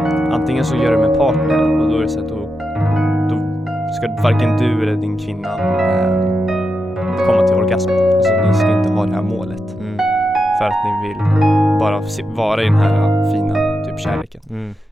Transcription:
X:1
M:4/4
L:1/8
Q:1/4=84
K:G#dor
V:1 name="Harp"
[df]2 c2 d3 e | f2 e2 d3 e | =e2 d2 c2 c e | d4 f g a2 |
g4 e2 d2 |]
V:2 name="Harp"
[D,,D,CDA]2 [D,,D,CA]2 [D,,D,CA]4 | [G,,D,B,G]4 [G,,D,B,G]4 | [F,,F,B,G]4 [F,,F,B,G]4 | [G,,F,B,G]8 |
[G,,D,^B,A]4 [G,,D,B,A]4 |]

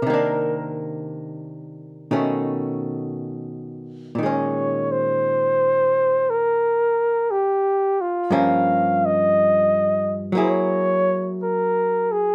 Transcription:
X:1
M:4/4
L:1/16
Q:"Swing" 1/4=58
K:Bbdor
V:1 name="Muted trumpet"
B2 z12 z2 | d2 c6 B4 G2 F2 | f2 e4- e z d4 B2 A2 |]
V:2 name="Hollow-body jazz guitar" clef=bass
[C,E,B,=D]8 [=B,,^D,=A,^C]8 | [B,,E,A,D]16 | [G,,F,B,D]8 [_G,B,_FA]8 |]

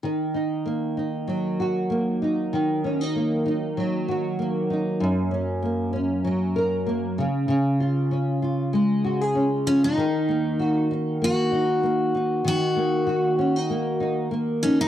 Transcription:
X:1
M:4/4
L:1/16
Q:"Swing 16ths" 1/4=97
K:D#m
V:1 name="Steel-string acoustic guitar"
z16 | z16 | z16 | z12 z2 C D- |
D6 z2 F8 | F12 z2 C D |]
V:2 name="Nylon-string guitar"
D,2 D2 A,2 D2 F,2 F2 A,2 D2 | D,2 C D A,2 D2 F,2 F2 A,2 D2 | F,,2 C2 A,2 C2 F,2 A2 A,2 C,2 | C,2 E2 C2 E2 G,2 F G C2 E2 |
D,2 A,2 F2 D2 A,2 D2 A,2 D2 | D,2 A,2 F2 C D A,2 D2 A,2 D2 |]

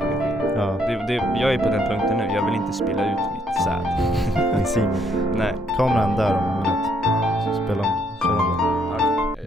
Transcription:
X:1
M:3/4
L:1/16
Q:1/4=154
K:Cmix
V:1 name="Upright piano"
d2 e2 d4 e2 f2 | g4 e2 f2 g3 a | b6 g2 a3 g | a3 g4- g f3 d |
c6 z4 a2 | g4 g4 a2 b2 | a2 g6 a4 | d'2 c'2 b4 a2 c'2 |]
V:2 name="Upright piano"
[D,,,D,,]4 [B,DG]8 | [C,,,C,,]4 [B,CE]4 [B,CE]4 | [G,,,G,,]4 [B,CE]8 | [F,,,F,,]4 [A,CF]4 [A,CF]4 |
[C,,,C,,]4 [A,CF]8 | [E,,,E,,]4 [A,^CA]4 [A,CA]4 | [A,,,A,,]4 [A,^CA]8 | [F,,,F,,]4 [A,DA]4 [A,DA]4 |]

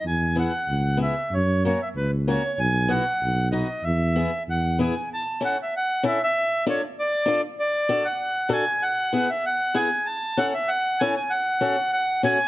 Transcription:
X:1
M:2/4
L:1/16
Q:1/4=96
K:E
V:1 name="Accordion"
g2 f4 e2 | c2 c e B2 c2 | g2 f4 d2 | e4 f2 g2 |
[K:A] a2 f e f2 e e- | e2 c2 d3 z | d3 f3 g2 | f3 e f2 g2 |
a2 f e f2 g g | f4 f2 g2 |]
V:2 name="Steel-string acoustic guitar"
z2 [B,EG]2 z2 [B,EG]2 | z2 [^A,CF]2 z2 [A,CF]2 | z2 [B,EF]2 z2 [B,DF]2 | z2 [B,EG]2 z2 [B,EG]2 |
[K:A] z2 [CEA]2 z2 [CEA]2 | z2 [D=FA]2 z2 [DFA]2 | z2 [DFA]2 z2 [DFA]2 | z2 [B,EG]2 z2 [B,EG]2 |
z2 [CEA]2 z2 [CEA]2 | z2 [CFA]2 z2 [CFA]2 |]
V:3 name="Tuba" clef=bass
E,,4 C,,4 | F,,4 C,,4 | B,,,4 B,,,4 | E,,4 E,,4 |
[K:A] z8 | z8 | z8 | z8 |
z8 | z8 |]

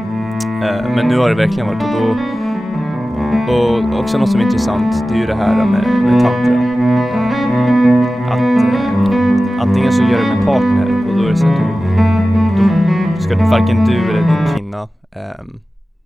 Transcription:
X:1
M:4/4
L:1/16
Q:1/4=83
K:D
V:1 name="Cello" clef=bass
A,,4 B,, D, E, G, A,, D B, C A, F, D, B,, | D,, A, D,, A, D,, A, G, B, D,, A, D,, A, D,, A, G, B, | B,, B, B,, B, B,, B, A, C B,, B, B,, B, B,, B, A, C | G,, B, G,, B, G,, B, A, C G,, B, G,, B, G, E, C, A,, |
F,, A, F,, A, G, E, F, E, F,, A, F,, A, F, E, D, C, |]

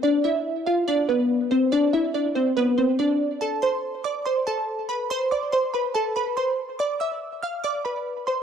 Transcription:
X:1
M:4/4
L:1/8
Q:1/4=142
K:Am
V:1 name="Synth pluck"
[Dd] [Ee]2 [Ff] [Dd] [B,B]2 [Cc] | [Dd] [Ee] [Dd] [Cc] [B,B] [Cc] [Dd]2 | [Aa] [cc']2 [dd'] [cc'] [Aa]2 [Bb] | [cc'] [dd'] [cc'] [Bb] [Aa] [Bb] [cc'] z |
[dd'] [ee']2 [ff'] [dd'] [Bb]2 [cc'] |]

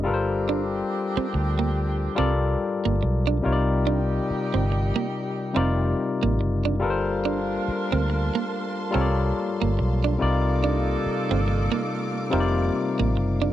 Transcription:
X:1
M:4/4
L:1/16
Q:"Swing 16ths" 1/4=71
K:Gm
V:1 name="String section"
z16 | z16 | [B,fac']16 | [B,Ed']16 |]
V:2 name="Tine electric piano"
[G,FAB=Bc]8 z2 [G,FA_Bd]6 | [C,G,EFB^cd]8 z2 [=C,G,EFBd]6 | [G,FAB=Bc]8 z2 [G,FA_B^cd]6 | [C,G,EFBd]8 z2 [C,G,EFBcd]6 |]
V:3 name="Saxophone section"
[CDG]12- [CDG]2 z2 | [G,EG]12- [G,EG]2 z2 | [DFB]12- [DFB]2 z2 | [EFA]12- [EFA]2 z2 |]
V:4 name="Clean electric guitar"
z2 D z2 C z B, z2 C z2 B, z D | z2 D z2 C z B, z2 C z2 B, z D | z2 D z2 C z B, z2 C z2 B, z D | z2 D z2 C z B, z2 C z2 B, z D |]
V:5 name="Fingered electric bass" clef=bass
G,,,4 z2 D,,4 C,,2 z G,,, =B,,,2 | C,,4 z G,,,2 z3 F,,,2 z A,,, ^F,,,2 | G,,,4 z D,,2 z3 C,,2 z G,,, =B,,,2 | C,,4 z G,,,2 z3 F,,,2 z A,,, ^F,,,2 |]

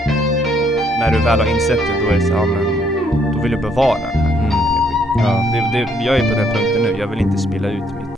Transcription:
X:1
M:12/8
L:1/8
Q:3/8=59
K:Gm
V:1 name="Lead electric guitar"
c B g c B G4 z2 f- | f b2 g2 f d B z4 |]
V:2 name="Tonewheel organ"
[B,DFa]12 | [_D,FGB]12 |]
V:3 name="Fingered electric bass" clef=bass
D,,3 E,,3 F,,3 D,,3 | E,,3 B,,3 A,,3 G,,3 |]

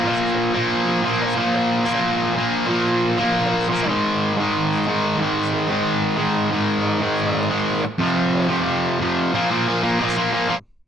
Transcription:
X:1
M:4/4
L:1/8
Q:1/4=181
K:Ablyd
V:1 name="Distorted electric guitar" clef=bass
[B,,F,B,]3 [B,,F,B,]3 [B,,F,B,]2 | [B,,F,B,]3 [B,,F,B,]3 [B,,F,B,]2 | [B,,F,B,]3 [B,,F,B,]3 [B,,F,B,] [A,,E,A,]- | [A,,E,A,]2 [A,,E,A,]3 [A,,E,A,]2 [A,,E,A,]- |
[A,,E,A,]2 [A,,E,A,]3 [A,,E,A,]2 [A,,E,A,]- | [A,,E,A,]2 [A,,E,A,]3 [A,,E,A,]2 z | [F,,C,F,]3 [F,,C,F,]3 [F,,C,F,]2 | [K:Cdor] [B,,F,B,] [B,,F,B,] [B,,F,B,] [B,,F,B,] [B,,F,B,] [B,,F,B,] [B,,F,B,] [B,,F,B,] |]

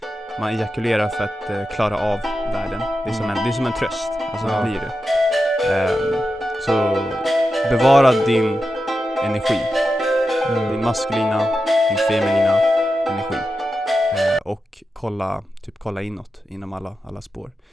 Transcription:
X:1
M:2/4
L:1/16
Q:1/4=108
K:Dmix
V:1 name="Charango"
[Adf]2 [Adf] [df] [Adf]2 [Adf] [df] | [Adf]2 [Adf] [df] [Adf]2 [Adf] [df] | [EGegb]2 [Eegb] [Eeb] [Eegb]2 [Eegb] [Eeb] | [EGegb]2 [Eegb] [Eeb] [Eegb]2 [Eegb] [Eeb] |
[Adf]2 [Adf] [df] [Adf]2 [Adf] [df] | [Adf]2 [Adf] [df] [Adf]2 [Adf] [df] | [EGBeg]2 [EBeg] [EBg] [EBeg]2 [EBeg] [EBg] | [EGBeg]2 [EBeg] [EBg] [EBeg]2 [EBeg] [EBg] |
[EGceg]2 [Eceg] [Ecg] [Eceg]2 [Eceg] [Ecg] | [EGceg]2 [Eceg] [Ecg] [Eceg]2 [Eceg] [Ecg] | [EA^cea]2 [Ecea] [Eca] [Ecea]2 [Ecea] [Eca] | [EGBeg]2 [EBeg] [EBg] [EBeg]2 [EBeg] [EBg] |
[Adf]2 [Adf] [df] [Adf]2 [Adf] [df] |]
V:2 name="Pan flute"
z8 | z8 | z8 | z8 |
z4 e2 d2 | B2 A4 z2 | z4 e2 d2 | B2 A4 z2 |
z4 e2 d2 | c2 B4 z2 | z4 e2 ^c c | e6 z2 |
z4 e2 d2 |]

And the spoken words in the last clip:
man ejakulerar för att eh, klara av världen. Det är, som Mm. en, det är som en tröst. Alltså Ja. det blir det. Ehm, så bevara din energi. Mm. Din maskulina, din feminina energi. Eh, och kolla, typ kolla inåt inom alla, alla spår.